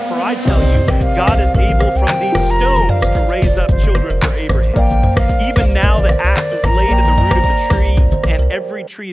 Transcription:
0.00 0.42 A#3 medium
0.00 0.43 A#4 medium
0.00 0.49 C5 medium
0.00 0.47 D5 medium
0.00 0.50 F5 medium
0.00 0.49 G5 medium
0.00 0.50 A#5 medium
0.00 riser medium
0.45 0.80 C2 loud
0.45 2.30 C3 medium
0.45 2.31 C4 medium
0.45 2.32 G4 medium
0.45 0.91 C5 loud
0.45 0.56 D5 medium
0.45 kick loud
0.45 crash loud
0.45 shaker medium
0.50 2.33 D#5 medium
0.62 high conga medium
0.62 shaker medium
0.75 0.83 C5 medium
0.75 mid tom loud
0.87 0.98 A#1 medium
0.87 0.96 A#4 medium
0.87 1.04 G5 medium
0.87 kick medium
0.87 cross-stick loud
0.87 high conga medium
0.87 shaker medium
1.01 1.55 F5 loud
1.01 kick medium
1.01 shaker medium
1.15 shaker medium
1.27 1.49 C2 medium
1.27 1.37 C5 medium
1.27 kick medium
1.27 cross-stick loud
1.27 open hi-hat medium
1.27 high conga medium
1.27 low conga medium
1.27 shaker medium
1.42 shaker medium
1.54 1.87 A#1 loud
1.54 1.64 A#4 medium
1.54 1.98 F5 loud
1.54 kick loud
1.54 low conga medium
1.54 shaker medium
1.68 high conga medium
1.68 shaker medium
1.80 1.90 C5 medium
1.80 cross-stick medium
1.80 high conga medium
1.80 shaker medium
1.95 2.06 C2 medium
1.95 2.52 G5 loud
1.95 shaker medium
2.08 clap medium
2.08 high conga medium
2.08 shaker medium
2.22 2.30 G4 medium
2.22 shaker soft
2.32 2.89 F1 loud
2.32 4.44 F3 medium
2.32 4.45 F4 medium
2.32 4.46 A#4 medium
2.32 2.44 A#4 medium
2.32 cross-stick loud
2.32 high conga medium
2.32 low conga medium
2.32 shaker medium
2.37 4.46 C5 medium
2.48 2.92 A#5 loud
2.48 shaker medium
2.62 shaker medium
2.76 high conga medium
2.76 shaker medium
2.89 3.03 D5 medium
2.89 3.45 F5 loud
2.89 mid tom loud
3.01 3.13 G1 loud
3.01 3.11 C5 medium
3.01 cross-stick loud
3.01 high conga medium
3.01 shaker medium
3.15 3.32 D5 medium
3.15 kick medium
3.15 shaker medium
3.29 shaker medium
3.42 3.63 F1 medium
3.42 3.70 D5 medium
3.42 kick loud
3.42 open hi-hat medium
3.42 high conga medium
3.42 low conga medium
3.42 shaker medium
3.56 shaker medium
3.69 4.01 G1 loud
3.69 4.20 C5 medium
3.69 kick loud
3.69 low conga medium
3.69 shaker medium
3.83 3.91 C5 medium
3.83 high conga medium
3.83 shaker medium
3.95 cross-stick medium
3.95 high conga medium
3.95 shaker soft
4.10 4.20 F1 medium
4.10 4.18 A#4 medium
4.10 shaker medium
4.22 kick medium
4.22 clap loud
4.22 high conga medium
4.22 shaker medium
4.37 shaker soft
4.49 4.71 A1 loud
4.49 4.58 C5 medium
4.49 cross-stick loud
4.49 high conga medium
4.49 low conga medium
4.49 shaker medium
4.63 shaker medium
4.73 5.08 A#1 loud
4.73 6.85 A#3 medium
4.73 6.86 A#4 medium
4.73 4.85 D5 medium
4.73 6.87 D5 medium
4.73 kick loud
4.73 shaker medium
4.78 6.88 F5 medium
4.78 5.15 G5 loud
4.90 high conga medium
4.90 shaker medium
5.03 5.12 C5 medium
5.03 mid tom loud
5.16 5.27 A#1 medium
5.16 5.25 A#4 medium
5.16 5.54 F5 loud
5.16 kick loud
5.16 cross-stick loud
5.16 high conga medium
5.16 shaker medium
5.29 kick medium
5.29 shaker medium
5.43 shaker medium
5.56 5.78 C2 medium
5.56 5.65 C5 medium
5.56 5.64 F5 medium
5.56 kick medium
5.56 cross-stick loud
5.56 open hi-hat medium
5.56 high conga medium
5.56 low conga medium
5.56 shaker medium
5.70 shaker medium
5.83 6.16 A#1 loud
5.83 5.92 A#4 medium
5.83 6.22 D5 loud
5.83 kick loud
5.83 low conga medium
5.83 shaker medium
5.97 high conga medium
5.97 shaker medium
6.09 6.19 C5 medium
6.09 cross-stick medium
6.09 high conga medium
6.09 shaker soft
6.24 6.34 C2 medium
6.24 6.66 D5 loud
6.24 shaker medium
6.36 clap medium
6.36 high conga medium
6.36 shaker medium
6.51 6.59 A#4 medium
6.51 shaker soft
6.63 6.85 A1 loud
6.63 6.72 A#4 medium
6.63 8.25 A#5 loud
6.63 cross-stick loud
6.63 high conga medium
6.63 low conga medium
6.63 shaker medium
6.77 shaker medium
6.88 7.23 A#1 loud
6.88 8.88 A#3 medium
6.88 8.88 A#4 medium
6.88 8.88 D5 medium
6.88 shaker medium
6.93 8.88 G5 medium
7.04 high conga medium
7.04 shaker medium
7.17 7.26 D5 medium
7.17 mid tom loud
7.17 shaker soft
7.30 7.41 A#1 medium
7.30 7.39 C5 medium
7.30 kick medium
7.30 cross-stick loud
7.30 high conga medium
7.30 shaker medium
7.44 7.60 D5 medium
7.44 kick medium
7.44 shaker medium
7.58 shaker medium
7.70 8.13 C2 medium
7.70 kick loud
7.70 cross-stick loud
7.70 open hi-hat medium
7.70 high conga medium
7.70 low conga medium
7.70 shaker medium
7.85 shaker medium
7.97 kick loud
7.97 low conga medium
7.97 shaker medium
8.11 8.20 C5 medium
8.11 high conga medium
8.11 shaker medium
8.24 8.35 A#1 medium
8.24 cross-stick medium
8.24 high conga medium
8.24 shaker medium
8.38 8.48 C2 loud
8.38 8.47 A#4 medium
8.38 shaker medium

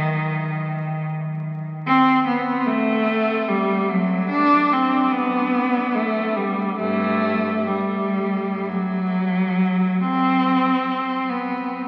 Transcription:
0.00 1.09 D#3 medium
1.87 2.24 C4 loud
2.28 2.67 B3 medium
2.66 3.48 A3 medium
3.48 3.90 G3 medium
3.89 4.31 F#3 medium
4.29 4.71 D4 loud
4.72 5.14 C4 medium
5.12 5.95 B3 medium
5.95 6.37 A3 medium
6.36 6.79 G3 medium
6.78 7.63 G2 medium
6.78 7.65 A3 medium
7.67 8.67 G3 medium
8.68 10.02 F#3 medium
10.01 11.29 C4 medium
11.30 11.87 B3 medium

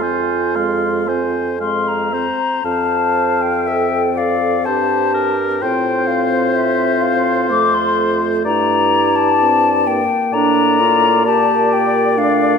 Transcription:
0.00 2.27 F2 soft
0.00 0.57 C4 soft
0.00 1.61 F4 soft
0.00 0.57 C5 soft
0.00 0.57 G#5 soft
0.56 1.10 G#3 soft
0.56 1.10 F5 soft
0.56 1.09 C6 soft
1.08 1.60 C4 soft
1.08 1.60 C5 soft
1.08 1.60 G#5 soft
1.60 2.14 G#3 soft
1.60 2.15 F5 soft
1.60 1.90 C6 soft
1.88 2.66 A#5 soft
2.13 2.65 C4 soft
2.13 2.64 C5 soft
2.64 4.68 F2 soft
2.64 5.46 C4 soft
2.64 3.69 C5 soft
2.64 3.68 F5 soft
2.64 3.43 A5 medium
3.42 4.19 G5 medium
3.67 4.69 A4 soft
3.67 4.02 E5 soft
4.17 4.67 D5 soft
4.17 4.67 F5 medium
4.65 5.62 G2 soft
4.65 5.62 G4 soft
4.65 5.14 C5 soft
4.65 5.37 A5 medium
5.14 5.64 A#4 soft
5.61 7.47 A2 soft
5.61 7.52 C4 soft
5.61 8.41 F4 soft
5.61 8.45 C5 soft
5.61 6.08 G5 medium
6.07 6.57 F5 medium
6.56 7.03 E5 medium
7.02 7.50 F5 medium
7.50 8.43 F2 soft
7.50 9.11 A3 soft
7.50 7.76 D6 medium
7.74 8.21 C6 medium
8.45 10.02 G2 soft
8.45 10.02 E4 soft
8.45 10.02 D5 soft
8.45 9.17 A#5 medium
9.16 9.88 A5 medium
9.39 9.88 C4 soft
9.87 12.20 A#3 soft
9.87 10.35 G5 medium
10.32 11.27 A2 soft
10.32 10.82 D4 soft
10.32 11.22 D5 soft
10.32 11.26 A#5 medium
10.80 11.28 F4 medium
11.25 12.58 A#2 medium
11.25 12.18 G4 medium
11.25 12.58 D5 medium
11.25 11.74 A5 medium
11.73 12.20 G5 medium
12.17 12.58 A3 soft
12.17 12.58 D4 medium
12.17 12.58 F5 medium

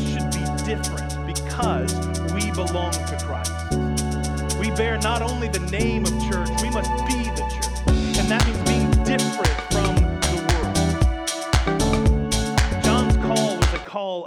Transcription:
0.00 1.60 D2 medium
0.00 1.59 D3 medium
0.00 1.61 D3 medium
0.00 1.59 A3 medium
0.00 1.60 C#4 medium
0.00 1.60 F#4 medium
0.00 1.61 A4 medium
0.00 1.60 C#5 medium
0.00 1.60 F#5 medium
0.06 cabasa soft
0.19 cabasa soft
0.32 cabasa medium
0.45 cabasa soft
0.58 cabasa soft
0.84 cabasa medium
0.97 cabasa soft
1.10 cabasa soft
1.36 cabasa medium
1.50 cabasa soft
1.61 3.69 E2 medium
1.61 3.67 E3 medium
1.61 3.68 G3 medium
1.61 3.68 D4 medium
1.61 3.70 E4 medium
1.61 3.68 F#4 medium
1.61 3.70 D5 medium
1.61 5.76 F#5 medium
1.61 cabasa soft
1.88 cabasa medium
2.02 cabasa soft
2.14 cabasa soft
2.28 cabasa soft
2.40 cabasa medium
2.54 cabasa soft
2.67 cabasa soft
2.93 cabasa medium
3.07 cabasa soft
3.19 cabasa soft
3.45 cabasa medium
3.59 cabasa soft
3.71 5.77 D2 medium
3.71 5.76 D3 medium
3.71 5.78 D3 medium
3.71 5.77 A3 medium
3.71 5.77 C#4 medium
3.71 5.77 F#4 medium
3.71 5.78 A4 medium
3.71 5.78 C#5 medium
3.71 cabasa soft
3.97 cabasa medium
4.11 cabasa soft
4.24 cabasa soft
4.37 cabasa soft
4.50 cabasa medium
4.64 cabasa soft
4.76 cabasa soft
5.02 cabasa medium
5.15 cabasa soft
5.28 cabasa soft
5.54 cabasa medium
5.67 cabasa soft
5.79 7.86 B1 medium
5.79 7.85 D3 medium
5.79 7.85 A3 medium
5.79 7.87 B3 medium
5.79 7.86 B3 medium
5.79 7.86 F#4 medium
5.79 7.87 B4 medium
5.79 7.87 D5 medium
5.79 7.87 A5 medium
5.79 cabasa soft
6.06 cabasa medium
6.20 cabasa soft
6.32 cabasa soft
6.46 cabasa soft
6.58 cabasa medium
6.72 cabasa soft
6.84 cabasa soft
6.98 cabasa soft
7.10 cabasa medium
7.24 cabasa soft
7.36 cabasa soft
7.50 cabasa soft
7.62 cabasa medium
7.76 cabasa soft
7.87 8.05 D2 loud
7.87 8.61 D3 loud
7.87 9.95 D3 medium
7.87 8.61 A3 medium
7.87 8.62 C#4 medium
7.87 8.62 F#4 loud
7.87 9.96 A4 medium
7.87 9.96 C#5 medium
7.87 12.02 F#5 medium
7.87 kick loud
7.87 crash loud
7.87 cabasa soft
8.14 8.23 A1 loud
8.14 open hi-hat loud
8.14 cabasa medium
8.28 cabasa soft
8.40 kick loud
8.40 clap loud
8.40 cabasa soft
8.54 8.62 F#2 loud
8.54 cabasa soft
8.66 8.83 D2 medium
8.66 9.03 D3 medium
8.66 9.03 A3 medium
8.66 9.03 C#4 medium
8.66 9.03 F#4 loud
8.66 open hi-hat loud
8.66 cabasa medium
8.80 cabasa soft
8.93 kick loud
8.93 cabasa soft
9.06 9.27 D3 medium
9.06 9.27 A3 medium
9.06 9.28 C#4 medium
9.06 9.28 F#4 medium
9.19 open hi-hat loud
9.19 cabasa medium
9.32 cabasa soft
9.45 kick loud
9.45 clap loud
9.45 cabasa soft
9.59 cross-stick medium
9.71 9.88 A1 medium
9.71 10.72 E3 medium
9.71 10.72 G3 medium
9.71 10.73 D4 medium
9.71 10.73 F#4 medium
9.71 open hi-hat loud
9.71 cabasa medium
9.85 cross-stick medium
9.85 cabasa soft
9.97 10.14 E2 loud
9.97 12.04 E4 medium
9.97 12.04 D5 medium
9.97 kick loud
9.97 cabasa soft
10.23 10.32 D2 loud
10.23 clap medium
10.23 open hi-hat loud
10.23 cabasa medium
10.37 cabasa soft
10.49 kick loud
10.49 clap loud
10.49 cabasa soft
10.63 10.71 G2 loud
10.63 cabasa soft
10.75 10.92 E2 loud
10.75 10.89 E3 medium
10.75 10.89 G3 medium
10.75 10.89 D4 medium
10.75 10.89 G4 medium
10.75 open hi-hat loud
10.75 cabasa medium
10.89 cabasa soft
11.01 kick loud
11.01 cabasa soft
11.28 open hi-hat loud
11.28 cabasa medium
11.41 cabasa soft
11.54 kick loud
11.54 clap loud
11.54 cabasa soft
11.67 11.76 E3 loud
11.67 11.76 G3 medium
11.67 11.77 D4 medium
11.67 11.77 G4 loud
11.67 cross-stick medium
11.79 11.96 E1 medium
11.79 12.81 D3 loud
11.79 12.81 A3 medium
11.79 12.81 C#4 medium
11.79 12.82 A4 loud
11.79 open hi-hat loud
11.79 cabasa medium
11.93 cross-stick medium
11.93 cabasa soft
12.06 12.22 D2 loud
12.06 13.85 D3 medium
12.06 13.85 A4 medium
12.06 13.85 C#5 medium
12.06 13.85 F#5 medium
12.06 kick loud
12.06 cabasa soft
12.32 12.40 A1 loud
12.32 open hi-hat loud
12.32 cabasa medium
12.46 cabasa soft
12.58 kick loud
12.58 clap loud
12.58 cabasa soft
12.71 12.79 F#2 loud
12.71 cabasa soft
12.84 13.00 D2 loud
12.84 13.20 D3 medium
12.84 13.20 A3 medium
12.84 13.21 C#4 medium
12.84 13.21 F#4 loud
12.84 open hi-hat loud
12.84 cabasa medium
12.97 cabasa soft
13.10 kick loud
13.10 cabasa soft
13.23 13.45 D3 medium
13.23 13.45 A3 medium
13.23 13.45 C#4 medium
13.23 13.45 F#4 medium
13.36 open hi-hat loud
13.36 cabasa medium
13.50 cabasa soft
13.62 kick loud
13.62 clap loud
13.62 cabasa soft
13.76 cross-stick medium

